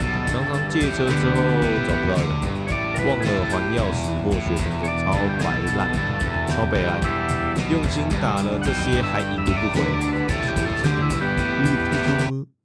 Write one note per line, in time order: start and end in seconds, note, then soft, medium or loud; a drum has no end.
0.00 0.25 B1 medium
0.00 1.91 E2 medium
0.00 0.26 B2 medium
0.00 3.74 D3 medium
0.00 0.67 E3 medium
0.00 3.75 G3 medium
0.00 3.75 G4 medium
0.00 0.40 A4 medium
0.00 1.60 D5 medium
0.00 kick loud
0.00 maracas medium
0.05 2.50 B2 medium
0.14 floor tom medium
0.27 0.77 G1 loud
0.27 0.80 G2 loud
0.27 kick loud
0.27 maracas medium
0.40 0.67 A4 medium
0.40 maracas soft
0.54 maracas medium
0.67 1.29 E3 medium
0.67 0.81 A4 medium
0.80 1.06 A1 medium
0.80 1.07 A2 loud
0.80 1.08 G4 medium
0.80 kick loud
0.80 floor tom medium
0.80 maracas loud
1.07 1.58 D2 medium
1.07 1.61 D3 loud
1.07 2.12 B3 medium
1.07 2.14 G4 loud
1.07 snare medium
1.07 mid tom medium
1.07 maracas medium
1.22 floor tom medium
1.29 3.13 E3 medium
1.35 maracas medium
1.49 maracas soft
1.62 1.87 A1 medium
1.62 1.88 A2 loud
1.62 3.76 E5 medium
1.62 kick loud
1.62 floor tom medium
1.62 maracas medium
1.76 mid tom medium
1.88 2.15 A1 medium
1.88 4.33 E2 medium
1.88 2.15 A2 medium
1.88 kick loud
1.88 maracas medium
2.03 floor tom medium
2.15 2.42 D2 medium
2.15 2.42 D3 loud
2.15 snare medium
2.15 maracas medium
2.30 floor tom medium
2.42 2.68 G1 loud
2.42 2.69 G2 medium
2.42 kick medium
2.42 mid tom medium
2.42 maracas medium
2.51 4.97 B2 medium
2.55 maracas soft
2.67 3.20 A1 medium
2.67 3.23 A2 medium
2.67 2.70 C#5 medium
2.67 kick loud
2.67 maracas medium
2.72 2.97 D5 loud
2.94 2.97 A#4 medium
2.94 floor tom medium
2.94 mid tom medium
2.94 maracas medium
2.99 3.24 B4 loud
3.09 3.73 E3 medium
3.09 maracas soft
3.20 3.77 A2 loud
3.20 3.24 G#4 medium
3.20 mid tom medium
3.20 maracas medium
3.25 3.75 A1 medium
3.25 3.51 A4 medium
3.25 snare medium
3.37 floor tom medium
3.50 3.78 G4 medium
3.50 maracas medium
3.73 5.59 E3 medium
3.77 4.29 E1 medium
3.77 4.31 E2 loud
3.77 8.07 E3 medium
3.77 8.07 B3 medium
3.77 8.07 G4 medium
3.77 8.07 B4 medium
3.77 kick loud
3.77 floor tom medium
3.77 maracas medium
3.93 mid tom medium
4.03 maracas medium
4.19 floor tom medium
4.31 4.57 A1 medium
4.31 6.80 E2 medium
4.31 4.58 A2 medium
4.31 kick loud
4.31 maracas medium
4.46 floor tom medium
4.57 5.10 E1 loud
4.57 5.12 E2 medium
4.57 kick loud
4.57 maracas medium
4.71 maracas soft
4.83 4.86 C#5 medium
4.83 maracas medium
4.88 5.13 D5 medium
4.97 7.42 B2 medium
5.12 5.39 G1 medium
5.12 5.39 G2 loud
5.12 kick medium
5.12 floor tom medium
5.12 maracas medium
5.16 5.27 A4 medium
5.29 5.41 G4 medium
5.39 5.91 B1 medium
5.39 5.93 B2 loud
5.39 5.42 G#4 medium
5.39 snare medium
5.39 mid tom medium
5.39 maracas medium
5.44 5.95 A4 loud
5.54 floor tom medium
5.59 6.20 E3 medium
5.67 maracas medium
5.80 maracas soft
5.93 6.20 G1 medium
5.93 6.20 G2 loud
5.93 6.48 A4 medium
5.93 kick medium
5.93 floor tom medium
5.93 maracas medium
6.07 mid tom medium
6.20 6.72 E1 medium
6.20 6.75 E2 medium
6.20 8.04 E3 medium
6.20 kick loud
6.20 maracas loud
6.35 floor tom medium
6.47 7.02 G4 medium
6.47 snare medium
6.47 maracas medium
6.62 floor tom medium
6.75 7.01 G1 loud
6.75 7.02 G2 loud
6.75 kick loud
6.75 mid tom medium
6.80 9.28 E2 medium
6.88 maracas soft
7.02 7.53 E1 loud
7.02 7.56 E2 medium
7.02 7.54 G3 medium
7.02 7.56 E4 loud
7.02 kick loud
7.02 maracas medium
7.29 floor tom medium
7.29 mid tom medium
7.29 maracas loud
7.42 9.89 B2 medium
7.56 7.82 B1 loud
7.56 7.83 B2 loud
7.56 snare medium
7.56 mid tom medium
7.56 maracas medium
7.71 floor tom medium
7.83 8.09 E1 loud
7.83 8.10 E2 loud
7.83 kick loud
7.83 maracas medium
7.96 maracas soft
8.04 8.66 E3 medium
8.10 8.62 G1 medium
8.10 8.64 G2 loud
8.10 12.31 D3 medium
8.10 12.31 G3 medium
8.10 12.31 G4 medium
8.10 10.26 D5 medium
8.10 kick loud
8.10 floor tom medium
8.10 maracas medium
8.25 mid tom medium
8.37 maracas medium
8.52 floor tom medium
8.62 8.65 F#5 medium
8.62 maracas medium
8.66 8.91 B1 loud
8.66 8.92 B2 loud
8.66 10.52 E3 medium
8.66 9.01 G5 loud
8.66 kick loud
8.79 floor tom medium
8.92 9.43 G1 loud
8.92 9.46 G2 loud
8.92 kick loud
8.92 maracas loud
9.03 9.20 E5 loud
9.03 maracas soft
9.19 9.37 G5 medium
9.19 maracas medium
9.28 11.74 E2 medium
9.38 9.55 E5 medium
9.46 9.72 A1 medium
9.46 9.74 A2 loud
9.46 kick loud
9.46 floor tom medium
9.46 maracas loud
9.57 9.74 D5 medium
9.73 10.24 D2 medium
9.73 10.28 D3 loud
9.73 9.93 B4 medium
9.73 snare medium
9.73 mid tom medium
9.73 maracas medium
9.88 12.31 B2 medium
9.88 floor tom medium
9.94 10.10 D5 medium
10.01 maracas loud
10.12 10.29 B4 medium
10.12 maracas soft
10.28 10.54 A1 medium
10.28 10.55 A2 loud
10.28 10.47 A4 medium
10.28 12.31 C#5 medium
10.28 kick loud
10.28 floor tom medium
10.28 maracas medium
10.43 mid tom medium
10.48 11.14 E3 medium
10.48 10.65 G4 loud
10.56 10.81 A1 medium
10.56 10.82 A2 loud
10.56 kick loud
10.56 maracas loud
10.65 10.82 A4 medium
10.70 floor tom medium
10.82 11.08 D2 medium
10.82 11.09 D3 loud
10.82 11.01 G4 loud
10.82 snare medium
10.82 maracas medium
10.97 floor tom medium
11.02 11.19 E4 medium
11.10 11.36 G1 loud
11.10 11.37 G2 loud
11.10 12.31 E3 medium
11.10 kick loud
11.10 mid tom medium
11.10 maracas loud
11.21 12.25 B3 loud
11.21 12.26 G4 loud
11.37 11.88 A1 loud
11.37 11.90 A2 medium
11.37 kick loud
11.37 maracas medium
11.64 floor tom medium
11.64 mid tom medium
11.64 maracas medium
11.75 12.31 E2 medium
11.79 maracas soft
11.91 12.31 A1 medium
11.91 12.31 A2 loud
11.91 snare medium
11.91 maracas medium
12.06 snare medium
12.19 snare medium
12.19 maracas medium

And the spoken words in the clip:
常常借车之后找不到人，忘了还钥匙或学生证，超白烂，超白烂。用心打了这些，还已读不回，求解。我有太凶吗